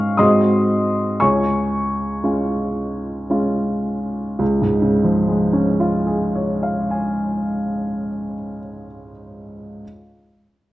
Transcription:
0.00 0.15 G#2 soft
0.00 0.14 G#3 soft
0.00 0.15 C#4 soft
0.00 0.15 F4 soft
0.00 0.14 F5 medium
0.00 0.14 C#6 soft
0.00 0.18 F6 medium
0.17 1.17 G#2 soft
0.17 1.16 G#3 soft
0.17 1.17 C4 soft
0.17 1.17 F#4 soft
0.17 1.16 D#5 soft
0.17 1.16 C6 soft
0.17 1.20 D#6 medium
1.20 2.21 C#2 soft
1.20 3.26 C#5 soft
1.20 3.25 G#5 soft
1.20 3.29 C#6 medium
2.24 3.25 G#3 soft
2.24 3.25 C#4 soft
2.24 3.26 F4 soft
3.30 4.37 G#3 soft
3.30 4.37 C#4 soft
3.30 4.37 F4 soft
4.39 7.44 C#2 soft
4.62 7.67 G#2 soft
4.82 7.87 C#3 soft
5.04 8.09 F3 soft
5.28 8.33 G#3 soft
5.53 8.58 C#4 soft
5.80 8.85 F4 soft
6.07 9.12 G#4 soft
6.35 9.12 C#5 soft
6.63 9.11 F5 soft
6.91 9.11 G#5 soft

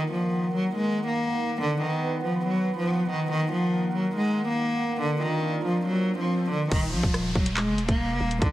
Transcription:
0.00 3.28 D#3 medium
0.00 1.59 A#3 medium
0.00 1.59 A#4 medium
0.00 4.97 F#5 medium
0.12 0.52 F3 medium
0.55 0.71 F#3 medium
0.76 1.06 G#3 medium
1.07 1.57 A#3 medium
1.61 1.78 D3 loud
1.61 3.29 B3 medium
1.61 3.29 B4 medium
1.83 2.22 D#3 medium
2.24 2.41 F3 medium
2.46 2.76 F#3 medium
2.78 3.08 F3 medium
3.09 3.27 D#3 medium
3.31 3.48 D#3 loud
3.31 5.00 D#3 medium
3.31 6.68 A#3 medium
3.31 5.00 A#4 medium
3.31 swell medium
3.52 3.92 F3 medium
3.95 4.12 F#3 medium
4.16 4.46 G#3 medium
4.48 4.98 A#3 medium
5.01 5.18 D3 loud
5.01 6.70 D4 medium
5.01 6.70 F4 medium
5.01 6.70 A#4 medium
5.23 5.63 D#3 medium
5.65 5.82 F3 medium
5.86 6.16 F#3 medium
6.19 6.49 F3 medium
6.50 6.67 D3 medium
6.71 6.94 D#1 loud
6.71 6.88 D#3 loud
6.71 kick loud
6.71 closed hi-hat medium
6.71 crash medium
6.71 downlifter medium
6.93 7.03 A#1 loud
6.93 7.33 F3 medium
7.03 7.34 D#1 loud
7.03 kick medium
7.14 cross-stick loud
7.14 closed hi-hat medium
7.35 7.69 D#1 loud
7.35 7.52 F#3 medium
7.35 kick medium
7.46 closed hi-hat loud
7.56 7.86 G#3 medium
7.56 clap loud
7.56 closed hi-hat medium
7.67 7.79 F#1 loud
7.78 7.88 D#1 loud
7.78 closed hi-hat medium
7.88 8.11 D#1 loud
7.88 8.38 A#3 medium
7.88 kick loud
7.88 closed hi-hat medium
8.10 8.20 F1 loud
8.20 8.41 D#1 loud
8.31 closed hi-hat medium
8.42 8.52 B1 loud
8.42 8.52 D3 loud
8.42 kick loud
8.42 closed hi-hat medium

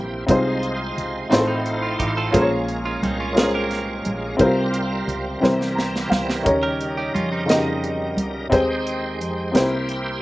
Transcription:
0.00 0.25 A#1 medium
0.00 0.28 C3 medium
0.00 0.25 A#3 medium
0.00 0.27 C4 medium
0.00 0.25 E4 soft
0.00 0.30 E4 medium
0.00 0.25 G4 soft
0.00 0.30 G4 medium
0.00 0.30 A#4 medium
0.00 0.25 C5 medium
0.00 0.30 C5 medium
0.27 0.93 C2 medium
0.27 1.27 C3 medium
0.27 1.32 G#3 medium
0.27 0.89 C4 medium
0.27 0.90 D#4 medium
0.27 1.30 D#4 soft
0.27 0.91 F4 medium
0.27 1.31 F4 medium
0.27 0.91 G#4 medium
0.27 1.32 C5 medium
0.27 kick medium
0.27 closed hi-hat medium
0.31 0.91 C5 medium
0.63 closed hi-hat soft
0.98 1.29 C#2 medium
0.98 closed hi-hat soft
1.30 1.96 A1 medium
1.30 2.30 A2 medium
1.30 1.48 A3 soft
1.30 2.34 A3 medium
1.30 1.92 C4 medium
1.30 1.47 C4 medium
1.30 1.93 D#4 medium
1.30 2.34 D#4 medium
1.30 1.93 F4 medium
1.30 2.33 F4 medium
1.30 1.38 G#4 medium
1.30 1.38 A#4 medium
1.30 1.94 C5 medium
1.30 snare medium
1.30 closed hi-hat medium
1.38 1.97 A4 medium
1.38 2.37 C5 medium
1.47 1.81 C4 medium
1.47 1.80 D#4 medium
1.66 closed hi-hat soft
1.82 1.99 F4 medium
1.99 2.31 A1 medium
1.99 2.16 D#4 medium
1.99 2.16 G4 medium
1.99 kick medium
1.99 closed hi-hat medium
2.17 2.50 F4 medium
2.17 2.50 A4 medium
2.31 2.99 A#1 medium
2.31 3.33 A#2 medium
2.31 4.36 G#3 medium
2.31 2.95 C#4 medium
2.31 4.36 C#4 medium
2.31 2.95 F4 medium
2.31 4.36 F4 soft
2.31 2.96 G#4 medium
2.31 2.96 A#4 medium
2.31 4.36 A#4 medium
2.31 2.41 C5 medium
2.31 kick medium
2.31 closed hi-hat medium
2.41 3.00 C#5 medium
2.68 closed hi-hat soft
2.85 3.03 C#4 soft
2.85 3.02 F4 medium
3.03 4.02 C2 medium
3.03 3.19 C4 medium
3.03 3.19 D#4 medium
3.03 closed hi-hat medium
3.20 3.36 C#4 medium
3.20 3.36 F4 medium
3.33 3.98 G#3 medium
3.33 3.97 C#4 medium
3.33 3.98 F4 medium
3.33 3.99 A#4 medium
3.37 3.54 F4 medium
3.37 3.53 G#4 medium
3.37 3.44 C5 medium
3.37 snare medium
3.37 closed hi-hat medium
3.44 4.02 C#5 medium
3.54 4.36 G4 medium
3.54 4.36 A#4 medium
3.71 snare soft
3.71 closed hi-hat soft
4.05 4.37 A#1 medium
4.05 closed hi-hat medium
4.37 5.04 C2 medium
4.37 5.38 C3 medium
4.37 5.40 G3 medium
4.37 5.00 C4 medium
4.37 5.41 C4 soft
4.37 4.45 E4 medium
4.37 5.43 F4 soft
4.37 5.01 G4 medium
4.37 4.47 G#4 soft
4.37 5.02 A#4 medium
4.37 5.02 C5 medium
4.37 kick medium
4.37 closed hi-hat medium
4.44 5.04 F4 medium
4.44 5.40 A#4 medium
4.74 closed hi-hat soft
5.08 5.40 C#2 medium
5.08 closed hi-hat soft
5.40 6.07 C2 medium
5.40 6.41 C3 medium
5.40 6.45 E3 medium
5.40 6.45 G3 medium
5.40 6.04 C4 medium
5.40 6.45 C4 medium
5.40 6.04 E4 medium
5.40 6.04 G4 medium
5.40 6.45 A#4 medium
5.40 6.05 A#4 medium
5.40 6.05 C5 medium
5.40 snare soft
5.61 snare soft
5.75 6.08 A#5 soft
5.75 snare medium
5.96 snare medium
6.10 6.43 C#2 medium
6.10 6.42 F5 medium
6.10 snare medium
6.29 snare medium
6.43 7.10 D#2 medium
6.43 8.48 C#3 soft
6.43 7.44 D#3 medium
6.43 8.48 G3 medium
6.43 7.06 C#4 medium
6.43 7.07 D#4 medium
6.43 8.48 D#4 soft
6.43 7.07 G4 medium
6.43 7.08 A#4 medium
6.43 8.48 A#4 medium
6.43 7.08 C#5 medium
6.43 kick medium
6.43 closed hi-hat medium
6.63 6.96 G4 soft
6.63 6.95 A#4 medium
6.81 closed hi-hat soft
6.97 7.14 D#4 medium
6.97 7.14 G4 medium
7.15 8.13 F2 medium
7.15 7.31 C#4 medium
7.15 7.31 F4 medium
7.15 closed hi-hat medium
7.32 8.31 C4 soft
7.32 8.31 D#4 soft
7.46 8.09 C#3 medium
7.46 8.10 D#4 medium
7.46 7.55 F#4 soft
7.46 8.11 A#4 medium
7.46 closed hi-hat medium
7.50 8.11 D#5 medium
7.50 snare medium
7.54 8.13 G4 medium
7.84 closed hi-hat soft
8.17 8.49 C#2 medium
8.17 closed hi-hat medium
8.50 9.20 D#2 medium
8.50 9.50 D#3 medium
8.50 9.55 G#3 medium
8.50 9.12 C4 medium
8.50 9.13 D#4 medium
8.50 9.55 D#4 soft
8.50 9.13 G4 medium
8.50 9.14 G#4 medium
8.50 9.14 C5 medium
8.50 kick medium
8.50 closed hi-hat medium
8.54 9.54 C5 medium
8.54 9.56 G5 soft
8.87 closed hi-hat soft
9.20 9.52 F2 medium
9.20 closed hi-hat soft
9.52 10.19 C2 medium
9.52 10.21 C3 medium
9.52 10.21 A#3 medium
9.52 10.15 C4 medium
9.52 9.60 D#4 soft
9.52 10.21 E4 medium
9.52 10.16 G4 medium
9.52 10.21 G4 medium
9.52 10.16 A#4 medium
9.52 10.21 C5 medium
9.52 10.17 C5 medium
9.52 snare medium
9.52 closed hi-hat medium
9.59 10.18 E4 medium
9.89 closed hi-hat soft

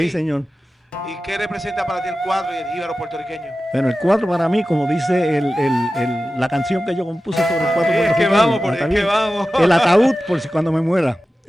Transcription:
0.92 3.92 F3 soft
0.92 3.44 F5 medium
3.42 3.88 E5 medium
3.88 3.99 D#5 medium
3.99 4.31 D5 medium
4.32 4.42 A5 medium
4.41 5.43 F5 medium
5.42 5.92 A5 loud
5.94 6.45 F5 medium
6.50 7.00 F5 medium
7.32 10.32 E3 medium
7.37 8.95 E5 loud
7.60 9.56 B3 soft
7.83 9.81 E4 medium
8.07 10.07 F4 soft
8.32 10.34 B4 soft
8.99 11.24 D5 medium

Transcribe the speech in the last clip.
Sí, señor. ¿Y qué representa para ti el 4 y el Ibero puertorriqueño? Bueno, el 4 para mí, como dice el- el- el- la canción que yo compuse sobre el Ahí 4 es que puertorriqueño. vamos, por ahí ¿está es que vamos. El ataúd, por si cuando me muera.